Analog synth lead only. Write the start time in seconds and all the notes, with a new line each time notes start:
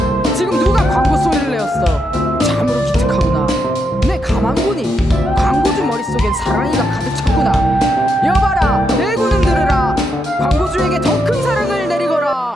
Already playing: C5
0.25 A4
0.51 C5
0.78 G5
1.59 F5
1.86 E5
2.40 D5
2.67 D5
2.95 C5
5.11 E5
5.25 G5
5.65 A5
5.80 A#5
6.19 C6
6.34 A#5
6.74 A5
7.28 G5
8.91 A#4
9.17 C5
9.45 G5
10.25 F5
10.52 E5
11.07 D5
11.34 C5
11.62 D5